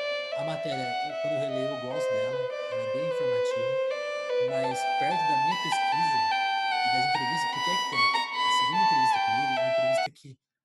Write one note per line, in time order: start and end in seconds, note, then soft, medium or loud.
0.00 0.33 D5 medium
0.32 0.72 E5 medium
0.72 1.12 F#5 medium
1.12 1.51 E5 medium
1.51 1.91 D#5 medium
1.93 2.32 C5 medium
2.33 2.53 B4 medium
2.52 2.72 D5 medium
2.72 3.11 C5 medium
3.11 3.51 B4 medium
3.51 3.90 C5 medium
3.91 4.31 D5 medium
4.30 4.50 B4 medium
4.50 4.63 E5 medium
4.64 4.71 A5 medium
4.72 5.12 G5 medium
5.11 5.51 A5 medium
5.51 5.72 B5 medium
5.72 5.92 G5 medium
5.93 6.33 A5 medium
6.32 6.73 G5 medium
6.72 7.14 F#5 medium
7.15 7.55 A#5 medium
7.55 7.94 B5 medium
7.95 8.14 C#6 medium
8.15 8.23 A#5 medium
8.35 8.74 B5 medium
8.75 9.15 A5 medium
9.16 9.57 G5 medium
9.57 9.98 E5 medium
9.98 10.06 F#5 medium